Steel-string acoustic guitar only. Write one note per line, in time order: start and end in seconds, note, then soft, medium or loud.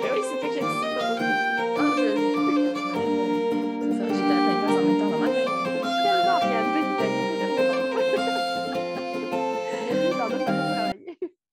0.02 0.13 F3 medium
0.02 0.13 C4 medium
0.02 0.12 G4 medium
0.02 0.11 A4 medium
0.12 0.33 C4 soft
0.12 0.33 G4 medium
0.12 0.32 A4 medium
0.33 0.42 C4 soft
0.33 0.43 G4 soft
0.33 0.42 A4 soft
0.43 0.60 F3 soft
0.43 0.61 C4 medium
0.43 0.61 G4 medium
0.43 0.61 A4 medium
0.61 0.72 D#3 medium
0.61 0.72 F3 medium
0.61 0.72 A#3 medium
0.61 0.71 F4 medium
0.61 0.70 G4 medium
0.71 0.92 A#3 soft
0.71 0.91 F4 medium
0.71 0.90 G4 soft
0.91 1.00 A#3 soft
0.91 1.00 F4 soft
0.91 1.01 G4 soft
1.00 1.18 F3 medium
1.00 1.18 A#3 medium
1.00 1.19 F4 medium
1.00 1.19 G4 medium
1.19 1.30 D#3 medium
1.19 1.30 F3 medium
1.19 1.30 A#3 medium
1.19 1.29 F4 medium
1.19 1.28 G4 medium
1.29 1.50 A#3 soft
1.29 1.49 F4 medium
1.29 1.48 G4 medium
1.49 1.58 A#3 soft
1.49 1.58 F4 soft
1.49 1.59 G4 soft
1.58 1.76 F3 medium
1.58 1.77 A#3 medium
1.58 1.77 F4 medium
1.58 1.78 G4 medium
1.77 1.88 D3 medium
1.77 1.88 F3 medium
1.77 1.88 D4 medium
1.77 1.87 F4 medium
1.77 1.86 A4 medium
1.88 2.09 D4 soft
1.88 2.08 F4 soft
1.88 2.07 A4 medium
2.08 2.17 D4 soft
2.08 2.18 F4 soft
2.08 2.17 A4 soft
2.18 2.35 F3 medium
2.18 2.36 D4 medium
2.18 2.36 F4 medium
2.18 2.37 A4 medium
2.36 2.47 D3 medium
2.36 2.47 F3 medium
2.36 2.47 D4 medium
2.36 2.46 F4 medium
2.36 2.45 A4 medium
2.47 2.66 D4 soft
2.47 2.65 F4 medium
2.47 2.65 A4 medium
2.66 2.75 D4 soft
2.66 2.75 F4 soft
2.66 2.75 A4 soft
2.75 2.94 F3 medium
2.75 2.94 D4 medium
2.75 2.94 F4 medium
2.75 2.95 A4 medium
2.95 3.05 G2 medium
2.95 3.05 D3 medium
2.95 3.05 G3 medium
2.95 3.05 A#3 medium
2.95 3.04 D4 medium
2.95 3.03 A#4 medium
3.05 3.25 G3 soft
3.05 3.24 A#3 soft
3.05 3.23 D4 soft
3.05 3.23 A#4 medium
3.24 3.32 G3 soft
3.24 3.33 A#3 soft
3.24 3.34 D4 soft
3.24 3.33 A#4 soft
3.33 3.50 G3 medium
3.33 3.50 A#3 medium
3.33 3.50 D4 medium
3.33 3.51 A#4 medium
3.51 3.62 G2 medium
3.51 3.62 D3 medium
3.51 3.62 G3 medium
3.51 3.62 A#3 loud
3.51 3.61 D4 medium
3.51 3.60 A#4 medium
3.62 3.82 G3 soft
3.62 3.81 A#3 soft
3.62 3.81 D4 medium
3.62 3.80 A#4 medium
3.81 3.89 G3 soft
3.81 3.90 A#3 soft
3.81 3.91 D4 soft
3.81 3.91 A#4 medium
3.91 4.08 G3 medium
3.91 4.08 A#3 medium
3.91 4.08 D4 medium
3.91 4.09 A#4 medium
4.08 4.31 G2 medium
4.08 4.31 D3 medium
4.08 4.29 G3 medium
4.08 4.30 A#3 medium
4.08 4.31 D4 medium
4.08 4.31 G4 medium
4.30 4.48 G3 medium
4.30 4.48 A#3 medium
4.30 4.49 D4 medium
4.30 4.50 G4 medium
4.49 4.59 G3 medium
4.49 4.59 A#3 medium
4.49 4.58 D4 medium
4.49 4.58 G4 medium
4.59 4.67 G3 soft
4.59 4.67 A#3 soft
4.59 4.67 D4 soft
4.59 4.68 G4 soft
4.67 4.89 G2 medium
4.67 4.89 D3 medium
4.67 4.88 G3 medium
4.67 4.89 A#3 medium
4.67 4.89 D4 medium
4.67 4.90 G4 medium
4.89 5.06 G3 soft
4.89 5.07 A#3 soft
4.89 5.07 D4 medium
4.89 5.08 G4 medium
5.07 5.17 G3 medium
5.07 5.16 A#3 medium
5.07 5.16 D4 medium
5.07 5.15 G4 medium
5.16 5.25 G3 soft
5.16 5.26 A#3 medium
5.16 5.26 D4 soft
5.16 5.26 G4 medium
5.26 5.46 F3 medium
5.26 5.46 C4 medium
5.26 5.47 F4 medium
5.26 5.47 A4 medium
5.47 5.63 F3 medium
5.47 5.64 C4 medium
5.47 5.65 F4 medium
5.47 5.65 A4 medium
5.65 5.74 F3 medium
5.65 5.75 C4 medium
5.65 5.74 F4 medium
5.65 5.73 A4 medium
5.74 5.82 C4 soft
5.74 5.83 F4 soft
5.74 5.83 A4 soft
5.83 6.03 F3 medium
5.83 6.04 C4 medium
5.83 6.04 F4 medium
5.83 6.05 A4 medium
6.04 6.21 F3 medium
6.04 6.22 C4 medium
6.04 6.23 F4 medium
6.04 6.23 A4 medium
6.23 6.32 F3 medium
6.23 6.33 C4 medium
6.23 6.32 F4 medium
6.23 6.31 A4 medium
6.32 6.41 C4 soft
6.32 6.42 F4 soft
6.32 6.42 A4 soft
6.41 6.63 C3 medium
6.41 6.62 G3 medium
6.41 6.63 C4 medium
6.41 6.63 D#4 medium
6.41 6.64 G4 medium
6.63 6.80 G3 medium
6.63 6.81 C4 medium
6.63 6.81 D#4 medium
6.63 6.82 G4 medium
6.81 6.90 G3 medium
6.81 6.91 C4 medium
6.81 6.90 D#4 medium
6.81 6.89 G4 medium
6.90 6.99 C4 soft
6.90 6.99 D#4 soft
6.90 7.00 G4 soft
6.99 7.21 C3 medium
6.99 7.19 G3 medium
6.99 7.20 C4 medium
6.99 7.21 D#4 medium
6.99 7.21 G4 medium
7.21 7.38 G3 medium
7.21 7.39 C4 soft
7.21 7.40 D#4 medium
7.21 7.40 G4 medium
7.39 7.49 G3 medium
7.39 7.49 C4 medium
7.39 7.49 D#4 medium
7.39 7.47 G4 medium
7.48 7.57 C4 soft
7.48 7.58 D#4 soft
7.48 7.58 G4 soft
7.58 7.78 F3 medium
7.58 7.79 C4 medium
7.58 7.79 F4 medium
7.58 7.80 A4 medium
7.79 7.97 F3 soft
7.79 7.97 C4 medium
7.79 7.98 F4 medium
7.79 7.98 A4 medium
7.98 8.07 F3 medium
7.98 8.07 C4 medium
7.98 8.07 F4 medium
7.98 8.06 A4 medium
8.07 8.15 C4 soft
8.07 8.16 F4 soft
8.07 8.16 A4 soft
8.16 8.36 F3 medium
8.16 8.37 C4 medium
8.16 8.37 F4 medium
8.16 8.38 A4 medium
8.37 8.54 F3 medium
8.37 8.54 C4 medium
8.37 8.55 F4 medium
8.37 8.56 A4 medium
8.55 8.64 F3 medium
8.55 8.64 C4 medium
8.55 8.65 F4 medium
8.55 8.64 A4 medium
8.65 8.74 C4 soft
8.65 8.74 F4 soft
8.65 8.74 A4 soft
8.75 8.94 F3 medium
8.75 8.94 C4 medium
8.75 8.95 F4 medium
8.75 8.96 A4 medium
8.95 9.12 F3 medium
8.95 9.13 C4 medium
8.95 9.13 F4 medium
8.95 9.14 A4 medium
9.13 9.22 F3 medium
9.13 9.23 C4 medium
9.13 9.22 F4 medium
9.13 9.21 A4 medium
9.22 9.31 C4 soft
9.22 9.32 F4 soft
9.22 9.31 A4 soft
9.32 9.52 F3 medium
9.32 9.53 C4 medium
9.32 9.53 F4 medium
9.32 9.53 A4 medium
9.53 9.71 F3 medium
9.53 9.71 C4 medium
9.53 9.72 F4 medium
9.53 9.72 A4 medium
9.72 9.80 F3 medium
9.72 9.81 C4 medium
9.72 9.80 F4 medium
9.72 9.79 A4 medium
9.81 9.89 C4 soft
9.81 9.90 F4 soft
9.81 9.89 A4 soft
9.90 10.11 D#3 medium
9.90 10.10 G3 medium
9.90 10.11 C4 medium
9.90 10.11 D#4 medium
9.90 10.12 G4 medium
10.11 10.27 G3 medium
10.11 10.28 C4 medium
10.11 10.29 D#4 medium
10.11 10.29 G4 medium
10.28 10.38 G3 medium
10.28 10.38 C4 medium
10.28 10.38 D#4 medium
10.28 10.37 G4 medium
10.38 10.46 C4 soft
10.38 10.47 D#4 soft
10.38 10.47 G4 soft
10.47 10.68 D#3 medium
10.47 10.66 G3 medium
10.47 10.67 C4 medium
10.47 10.68 D#4 medium
10.47 10.68 G4 medium
10.67 10.84 G3 medium
10.67 10.85 C4 medium
10.67 10.85 D#4 medium
10.67 10.86 G4 medium
10.85 10.92 G3 medium
10.85 10.92 C4 medium
10.85 10.92 D#4 medium
10.85 10.92 G4 medium